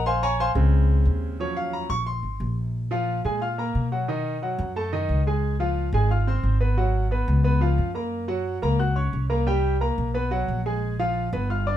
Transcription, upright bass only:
0.00 0.50 A#1 medium
0.55 1.02 C#2 loud
1.05 1.84 D#2 medium
1.90 2.21 A#1 loud
2.23 2.39 G#1 medium
2.40 3.19 A#1 medium
3.25 3.72 A#2 medium
3.75 4.53 B2 medium
4.59 5.06 F#2 loud
5.09 5.88 C#2 medium
5.93 6.40 G#1 loud
6.43 7.22 G#1 medium
7.28 7.75 C#2 loud
7.78 8.57 F#2 medium
8.63 9.10 C#2 medium
9.13 9.92 C2 medium
9.98 10.45 B1 medium
10.48 11.27 A#1 medium
11.33 11.77 G1 loud

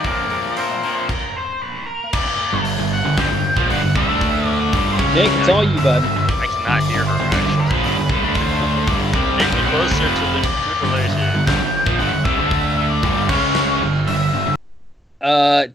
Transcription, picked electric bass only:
2.53 2.77 G1 medium
2.79 3.03 G1 medium
3.05 3.17 G1 medium
3.18 3.30 G1 medium
3.31 3.55 G1 medium
3.57 3.69 A#1 medium
3.70 3.82 G1 medium
3.83 3.95 G1 medium
3.96 4.07 C2 medium
4.08 4.69 D2 loud
4.73 4.97 G1 loud
4.99 5.47 C#2 medium
5.51 5.75 G1 medium
5.77 6.01 G1 medium
6.02 6.14 G1 medium
6.15 6.27 G1 medium
6.67 6.91 G1 medium
6.93 7.17 G1 medium
7.19 7.31 G1 medium
7.32 7.44 G1 loud
7.45 7.69 G1 medium
7.71 7.83 A#1 loud
7.83 7.96 G1 loud
7.96 8.09 G1 medium
8.09 8.22 C2 medium
8.22 8.83 D2 medium
8.88 9.12 G1 loud
9.13 9.38 C2 medium
9.40 9.52 G1 medium
9.53 9.65 A#1 loud
9.66 9.90 C2 loud
9.92 10.04 D2 medium
10.05 10.41 F1 medium
10.83 11.07 G1 medium
11.09 11.33 G1 medium
11.34 11.46 G1 medium
11.47 11.60 G1 medium
11.61 11.85 G1 medium
11.87 11.99 A#1 medium
12.00 12.12 G1 loud
12.12 12.25 G1 medium
12.25 12.37 C2 loud
12.39 13.00 D2 medium
13.03 13.28 G1 loud
13.29 13.78 C#2 medium
13.82 14.06 G1 medium
14.08 14.32 G1 medium
14.33 14.45 G1 medium
14.47 14.56 G1 medium

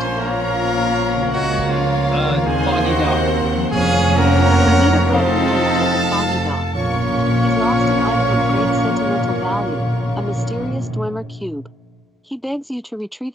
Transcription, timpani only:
3.72 5.08 F2 loud
6.74 6.81 A#2 medium
6.81 6.88 A#2 medium
6.88 6.95 A#2 medium
6.95 7.02 A#2 medium
7.02 7.08 A#2 medium
7.08 7.15 A#2 medium
7.15 7.22 A#2 loud
7.23 7.29 A#2 medium
7.29 7.36 A#2 medium
7.36 7.43 A#2 medium
7.43 7.49 A#2 medium
7.49 7.56 A#2 medium
7.57 7.64 A#2 loud
7.64 7.71 A#2 medium
7.71 7.78 A#2 medium
7.78 7.85 A#2 medium
7.86 7.93 A#2 loud
8.00 8.07 A#2 medium
8.07 8.14 A#2 medium
8.14 8.21 A#2 medium
8.21 8.28 A#2 medium
8.29 8.36 A#2 medium
8.36 8.43 A#2 medium
8.43 8.50 A#2 medium
8.50 8.56 A#2 loud
8.57 8.63 A#2 medium
8.63 8.70 A#2 medium
8.70 8.77 A#2 medium
8.77 8.84 A#2 medium
8.84 8.91 A#2 medium
8.91 8.98 A#2 medium
8.98 9.05 A#2 medium
9.05 9.12 A#2 medium
9.12 9.19 A#2 medium
9.19 9.25 A#2 medium
9.25 9.32 A#2 loud
9.32 9.38 A#2 medium
9.38 9.45 A#2 loud
9.45 9.52 A#2 medium
9.52 9.59 A#2 loud
9.59 9.66 A#2 medium
9.66 9.73 A#2 medium
9.73 9.79 A#2 medium
9.79 9.86 A#2 loud
9.87 9.94 A#2 medium
9.94 10.01 A#2 medium
10.01 10.08 A#2 medium
10.08 10.14 A#2 medium
10.14 10.21 A#2 medium
10.21 10.28 A#2 medium
10.29 10.35 A#2 medium
10.35 10.42 A#2 loud
10.42 10.49 A#2 loud
10.49 10.56 A#2 medium
10.56 10.63 A#2 medium
10.63 10.70 A#2 loud
10.71 10.78 A#2 loud
10.78 10.84 A#2 medium
10.85 10.91 A#2 medium
10.91 10.98 A#2 loud

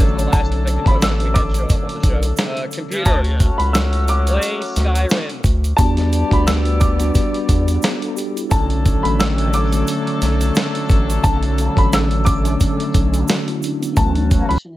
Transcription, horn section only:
0.00 2.66 F#3 loud
0.00 2.66 A3 loud
0.00 2.66 D4 medium
0.00 2.66 A4 loud
3.07 5.41 F#3 medium
3.07 5.41 A3 medium
3.07 5.41 C#4 loud
3.07 5.41 F#4 medium
5.78 8.13 B3 medium
5.78 8.13 D4 medium
5.78 8.13 G4 medium
5.78 8.13 D5 loud
8.49 13.57 F#3 medium
8.49 13.57 A3 loud
8.49 13.57 D4 medium
8.49 13.57 A4 loud
13.98 14.58 F#3 medium
13.98 14.58 A3 medium
13.98 14.58 C#4 loud
13.98 14.58 F#4 medium

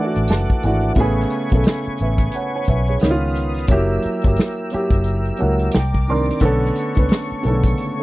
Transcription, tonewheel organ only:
0.00 0.92 A4 medium
0.00 0.93 F#5 medium
0.00 0.93 D6 medium
0.96 3.66 B4 medium
0.96 2.98 G#5 medium
0.96 2.99 C#6 medium
3.01 3.68 F5 medium
3.01 3.68 D#6 medium
3.69 5.72 G4 medium
3.69 6.39 A#4 medium
3.69 5.71 E6 medium
5.72 6.40 D5 medium
5.72 6.40 D6 medium
6.41 8.03 A3 medium
6.41 8.03 C#5 medium
6.41 8.03 C#6 medium

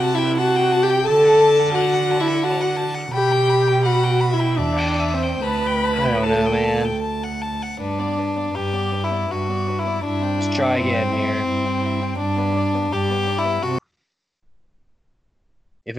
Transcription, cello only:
0.00 1.08 C3 medium
1.07 3.12 D3 medium
3.12 4.59 B2 medium
4.57 5.43 E2 medium
5.43 7.54 D2 medium
7.79 8.45 G2 medium
8.54 9.20 G2 medium
9.29 9.95 G2 medium
10.04 10.67 G2 medium
10.76 11.39 G2 medium
11.47 12.10 G2 medium
12.19 12.83 G2 medium
12.92 13.54 G2 medium
13.63 13.79 C3 medium

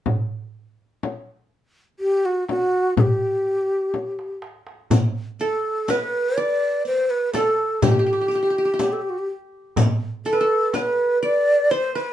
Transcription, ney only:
1.99 2.27 G4 medium
2.25 2.48 F#4 medium
2.48 2.94 F#4 medium
2.97 4.39 G4 medium
2.97 3.02 A4 medium
5.41 5.92 A4 medium
5.90 6.40 B4 medium
6.38 6.86 D5 loud
6.87 7.12 C5 medium
7.10 7.34 B4 medium
7.34 7.84 A4 medium
7.83 8.94 G4 medium
8.93 9.03 A4 medium
9.01 9.11 G4 medium
9.10 9.20 F#4 medium
9.19 9.28 G4 medium
10.26 10.76 A4 medium
10.74 11.22 B4 medium
11.23 11.72 D5 loud
11.71 11.95 C5 medium
11.96 12.12 B4 medium

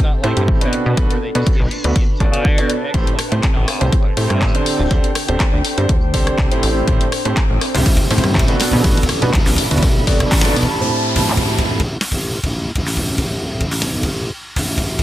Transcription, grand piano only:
0.24 0.58 A2 medium
0.24 0.58 C4 medium
0.24 0.58 E4 medium
0.24 0.58 G4 medium
0.24 0.58 A4 medium
0.24 0.58 C5 loud
0.61 0.95 B2 medium
0.61 0.95 B3 medium
0.61 0.95 D4 medium
0.61 0.95 F#4 medium
0.61 0.95 A4 medium
0.61 0.95 B4 medium
0.97 1.12 B2 medium
0.97 1.12 B3 medium
0.97 1.12 D4 medium
0.97 1.12 F#4 medium
0.97 1.12 A4 medium
0.97 1.12 B4 loud
1.35 1.48 B2 medium
1.35 1.48 B3 medium
1.35 1.48 D4 medium
1.35 1.48 F#4 medium
1.35 1.48 A4 medium
1.35 1.48 B4 medium
1.84 1.97 B2 medium
1.84 1.97 B3 medium
1.84 1.97 D4 medium
1.84 1.97 F#4 medium
1.84 1.97 A4 medium
1.84 1.97 B4 medium
2.20 2.55 B2 medium
2.20 2.55 B3 medium
2.20 2.55 D4 medium
2.20 2.55 F#4 medium
2.20 2.55 A4 medium
2.20 2.55 D5 medium
2.58 2.71 B2 medium
2.58 2.71 B3 medium
2.58 2.71 D4 medium
2.58 2.71 F#4 medium
2.58 2.71 A4 medium
2.58 2.71 D5 medium
2.94 3.08 A2 medium
2.94 3.08 C4 medium
2.94 3.08 E4 medium
2.94 3.08 G4 medium
2.94 3.08 A4 medium
2.94 3.08 C5 loud
3.32 3.45 A2 medium
3.32 3.45 C4 medium
3.32 3.45 E4 medium
3.32 3.45 G4 medium
3.32 3.45 A4 medium
3.32 3.45 C5 medium
3.81 3.94 A2 medium
3.81 3.94 C4 medium
3.81 3.94 E4 medium
3.81 3.94 G4 medium
3.81 3.94 A4 medium
3.81 3.94 C5 medium
4.17 4.52 A2 medium
4.17 4.52 C4 medium
4.17 4.52 E4 medium
4.17 4.52 G4 medium
4.17 4.52 A4 medium
4.17 4.52 C5 loud
4.55 4.88 D3 medium
4.55 4.88 C4 medium
4.55 4.88 D4 medium
4.55 4.88 G4 medium
4.55 4.88 A4 medium
4.55 4.88 C5 medium
4.91 5.05 D3 medium
4.91 5.05 C4 medium
4.91 5.05 D4 medium
4.91 5.05 G4 medium
4.91 5.05 A4 medium
4.91 5.05 C5 loud
5.29 5.41 D3 medium
5.29 5.41 C4 medium
5.29 5.41 D4 medium
5.29 5.41 G4 medium
5.29 5.41 A4 medium
5.29 5.41 C5 loud
5.78 5.91 D3 medium
5.78 5.91 C4 medium
5.78 5.91 D4 medium
5.78 5.91 G4 medium
5.78 5.91 A4 medium
5.78 5.91 C5 medium
6.14 6.48 D3 medium
6.14 6.48 C4 medium
6.14 6.48 D4 medium
6.14 6.48 G4 medium
6.14 6.48 A4 medium
6.14 6.48 C5 loud
6.52 6.85 A2 medium
6.52 6.85 C4 medium
6.52 6.85 E4 medium
6.52 6.85 G4 medium
6.52 6.85 A4 medium
6.52 6.85 C5 medium
6.87 7.02 A2 medium
6.87 7.02 C4 medium
6.87 7.02 E4 medium
6.87 7.02 G4 medium
6.87 7.02 A4 medium
6.87 7.02 C5 loud
7.25 7.38 A2 medium
7.25 7.38 C4 medium
7.25 7.38 E4 medium
7.25 7.38 G4 medium
7.25 7.38 A4 medium
7.25 7.38 C5 medium
7.74 7.87 A2 medium
7.74 7.87 C4 medium
7.74 7.87 E4 medium
7.74 7.87 G4 medium
7.74 7.87 A4 medium
7.74 7.87 C5 medium
8.10 8.45 A2 medium
8.10 8.45 C4 medium
8.10 8.45 E4 medium
8.10 8.45 G4 medium
8.10 8.45 A4 medium
8.10 8.45 C5 loud
8.48 8.81 B2 medium
8.48 8.82 B3 medium
8.48 8.81 D4 medium
8.48 8.82 F#4 medium
8.48 8.81 A4 medium
8.48 8.82 B4 medium
8.84 8.99 B2 medium
8.84 8.99 B3 medium
8.84 8.99 D4 medium
8.84 8.99 F#4 medium
8.84 8.99 A4 medium
8.84 8.99 B4 loud
9.22 9.35 B2 medium
9.22 9.35 B3 medium
9.22 9.35 D4 medium
9.22 9.35 F#4 medium
9.22 9.35 A4 medium
9.22 9.35 B4 loud
9.71 9.84 B2 medium
9.71 9.84 B3 medium
9.71 9.84 D4 medium
9.71 9.84 F#4 medium
9.71 9.84 A4 medium
9.71 9.84 B4 medium
10.07 10.42 B2 medium
10.07 10.42 B3 medium
10.07 10.42 D4 medium
10.07 10.42 F#4 medium
10.07 10.42 A4 medium
10.07 10.42 D5 medium
10.45 10.58 B2 medium
10.45 10.58 B3 medium
10.45 10.58 D4 medium
10.45 10.58 F#4 medium
10.45 10.58 A4 medium
10.45 10.58 D5 medium
10.81 11.82 A2 medium
10.81 11.82 C4 medium
10.81 11.82 E4 medium
10.81 11.82 G4 medium
10.81 11.82 A4 medium
10.81 11.82 C5 medium

